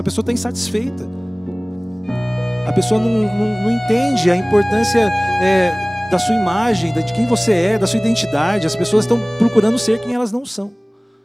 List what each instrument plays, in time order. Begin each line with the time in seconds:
Already playing: grand piano F#2 D#5 B5 D#6
0.25 grand piano F#3 A#3 C#4
0.86 grand piano F#3 A#3 C#4
1.47 grand piano F#3 A#3 C#4
2.06 grand piano B1, violin D#5
2.38 grand piano B4
2.66 grand piano D#5, violin F#5
2.94 grand piano F#4, violin E5
3.23 grand piano D#5, violin F#5
3.54 grand piano E5
3.83 grand piano D#5
4.13 grand piano F#4
4.39 grand piano F#2, violin G#5
4.69 grand piano B4
4.98 grand piano D#5
5.27 grand piano F#4
5.56 grand piano D#5
5.85 grand piano E5
6.12 grand piano D#5, violin F#5
6.41 grand piano F#4
6.69 grand piano B1, violin F5
6.98 grand piano B4
7.27 grand piano D5
7.54 grand piano G#4
7.82 grand piano D5, violin E5
8.10 grand piano E5
8.38 grand piano D5
8.67 grand piano G#4
8.92 grand piano B2, violin D5
9.22 grand piano B4
9.52 grand piano D5
9.79 grand piano G#4
10.07 grand piano D5